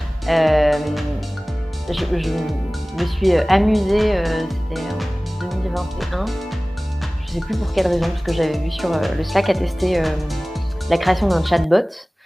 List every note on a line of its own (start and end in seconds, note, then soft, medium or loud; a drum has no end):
0.00 0.16 D1 medium
0.00 0.19 B3 medium
0.00 0.19 D4 medium
0.00 0.11 F4 medium
0.00 0.19 F4 medium
0.00 0.20 A4 medium
0.00 0.49 F5 loud
0.22 0.31 A1 loud
0.22 0.70 B3 medium
0.22 0.70 D4 medium
0.22 0.70 F4 medium
0.22 0.70 A4 medium
0.22 open hi-hat loud
0.36 closed hi-hat soft
0.47 0.99 E5 loud
0.47 kick loud
0.47 closed hi-hat medium
0.52 4.19 G5 medium
0.72 1.45 B3 loud
0.72 1.45 D4 medium
0.72 1.45 F4 medium
0.72 1.46 A4 loud
0.72 open hi-hat loud
0.72 high woodblock medium
0.87 1.42 G2 loud
0.87 closed hi-hat medium
0.97 1.24 D5 loud
0.97 kick loud
0.97 clap loud
0.97 closed hi-hat medium
1.21 2.20 F5 loud
1.21 7.53 B5 medium
1.21 open hi-hat medium
1.37 closed hi-hat soft
1.37 high woodblock medium
1.47 2.21 B3 medium
1.47 2.21 D4 medium
1.47 2.21 F4 medium
1.47 2.21 A4 medium
1.47 kick loud
1.47 closed hi-hat medium
1.73 1.82 D2 medium
1.73 open hi-hat loud
1.88 2.17 D1 medium
1.88 closed hi-hat soft
1.98 kick loud
1.98 clap loud
1.98 closed hi-hat medium
2.23 2.33 A1 medium
2.23 3.47 B3 loud
2.23 3.47 D4 medium
2.23 3.47 F4 medium
2.23 3.47 A4 loud
2.23 open hi-hat medium
2.38 closed hi-hat medium
2.49 kick loud
2.49 closed hi-hat medium
2.74 2.83 D2 loud
2.74 open hi-hat loud
2.74 high woodblock medium
2.89 closed hi-hat medium
2.99 3.43 D2 loud
2.99 kick loud
2.99 clap loud
2.99 closed hi-hat medium
3.24 open hi-hat medium
3.39 closed hi-hat soft
3.39 high woodblock medium
3.49 3.67 D2 loud
3.49 4.22 B3 medium
3.49 4.23 D4 medium
3.49 4.23 F4 medium
3.49 4.23 A4 medium
3.49 kick loud
3.49 closed hi-hat medium
3.75 3.84 D2 medium
3.75 open hi-hat loud
3.89 4.19 D1 medium
3.89 closed hi-hat medium
4.00 8.95 A5 medium
4.00 kick loud
4.00 clap loud
4.00 closed hi-hat medium
4.25 4.34 A1 medium
4.25 4.73 B3 medium
4.25 4.73 D4 medium
4.25 4.73 F4 medium
4.25 4.73 A4 medium
4.25 open hi-hat medium
4.40 closed hi-hat medium
4.50 kick loud
4.50 closed hi-hat medium
4.75 5.48 B3 loud
4.75 5.49 D4 medium
4.75 5.49 F4 medium
4.75 5.49 A4 loud
4.75 open hi-hat loud
4.75 high woodblock medium
4.90 5.45 G2 loud
4.90 closed hi-hat medium
5.01 kick loud
5.01 clap loud
5.01 closed hi-hat medium
5.26 open hi-hat medium
5.41 closed hi-hat medium
5.41 high woodblock medium
5.51 6.24 B3 medium
5.51 6.24 D4 medium
5.51 6.24 F4 medium
5.51 6.25 A4 medium
5.51 kick loud
5.51 closed hi-hat medium
5.77 5.86 D2 medium
5.77 open hi-hat loud
5.91 6.21 D1 medium
5.91 closed hi-hat medium
6.01 kick loud
6.01 clap loud
6.01 closed hi-hat medium
6.26 6.36 A1 loud
6.26 7.50 B3 loud
6.26 7.50 D4 medium
6.26 7.50 F4 medium
6.26 7.51 A4 loud
6.26 open hi-hat medium
6.41 closed hi-hat medium
6.52 kick loud
6.52 clap medium
6.52 closed hi-hat medium
6.77 7.22 D2 medium
6.77 open hi-hat loud
6.77 high woodblock medium
6.92 closed hi-hat medium
7.02 kick loud
7.02 clap loud
7.02 closed hi-hat medium
7.28 7.45 D1 loud
7.28 open hi-hat medium
7.42 closed hi-hat medium
7.42 high woodblock medium
7.53 7.70 D2 loud
7.53 8.26 C4 medium
7.53 8.26 E4 medium
7.53 8.26 F4 medium
7.53 11.64 A4 medium
7.53 8.26 A4 medium
7.53 11.64 D5 medium
7.53 kick loud
7.53 closed hi-hat medium
7.53 crash medium
7.53 cabasa medium
7.67 cabasa soft
7.78 7.87 D2 medium
7.78 open hi-hat loud
7.78 cabasa loud
7.92 8.22 D1 medium
7.92 11.64 D5 medium
7.92 closed hi-hat medium
7.92 cabasa soft
8.03 8.55 F5 loud
8.03 kick loud
8.03 clap loud
8.03 closed hi-hat medium
8.03 cabasa medium
8.18 cabasa soft
8.28 8.38 A1 medium
8.28 8.76 C4 medium
8.28 8.76 E4 medium
8.28 8.77 F4 medium
8.28 8.77 A4 medium
8.28 open hi-hat medium
8.28 cabasa medium
8.43 11.64 G5 medium
8.43 closed hi-hat medium
8.43 cabasa soft
8.54 9.06 E5 loud
8.54 kick loud
8.54 closed hi-hat medium
8.54 cabasa medium
8.79 9.52 C4 loud
8.79 9.52 E4 medium
8.79 9.52 F4 medium
8.79 9.52 A4 loud
8.79 open hi-hat loud
8.79 cabasa medium
8.79 high woodblock medium
8.93 9.48 G2 loud
8.93 closed hi-hat medium
8.93 cabasa soft
9.04 9.30 F5 loud
9.04 kick loud
9.04 clap loud
9.04 closed hi-hat medium
9.04 cabasa medium
9.29 10.77 A5 loud
9.29 open hi-hat loud
9.29 cabasa medium
9.38 11.64 C6 loud
9.44 closed hi-hat medium
9.44 cabasa soft
9.44 high woodblock medium
9.54 10.28 C4 medium
9.54 10.28 E4 medium
9.54 10.28 F4 medium
9.54 10.28 A4 medium
9.54 kick loud
9.54 closed hi-hat medium
9.54 cabasa medium
9.70 cabasa soft
9.80 9.89 D2 medium
9.80 open hi-hat loud
9.80 cabasa medium
9.94 10.24 D1 medium
9.94 closed hi-hat medium
9.94 cabasa soft
10.05 kick loud
10.05 clap loud
10.05 closed hi-hat medium
10.05 cabasa medium
10.19 cabasa soft
10.30 10.40 A1 loud
10.30 11.54 C4 loud
10.30 11.54 E4 medium
10.30 11.54 F4 medium
10.30 11.54 A4 loud
10.30 open hi-hat loud
10.30 cabasa loud
10.45 closed hi-hat medium
10.45 cabasa soft
10.55 kick loud
10.55 closed hi-hat medium
10.55 cabasa medium
10.70 cabasa soft
10.81 10.90 D2 loud
10.81 open hi-hat loud
10.81 cabasa loud
10.81 high woodblock medium
10.95 closed hi-hat medium
10.95 cabasa soft
11.06 11.50 D2 medium
11.06 kick loud
11.06 clap loud
11.06 closed hi-hat medium
11.06 cabasa medium
11.21 cabasa soft
11.30 open hi-hat medium
11.30 cabasa medium
11.46 closed hi-hat medium
11.46 cabasa soft
11.46 high woodblock medium
11.56 11.64 D2 loud
11.56 11.64 C4 medium
11.56 11.64 E4 medium
11.56 11.64 F4 medium
11.56 11.64 A4 medium
11.56 kick loud
11.56 closed hi-hat medium
11.56 cabasa medium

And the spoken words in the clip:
Euh, je, me suis amusée, euh, c'était en 2021, je ne sais plus pour quelle raison, parce que j'avais vu sur le Slack à tester la création d'un chatbot.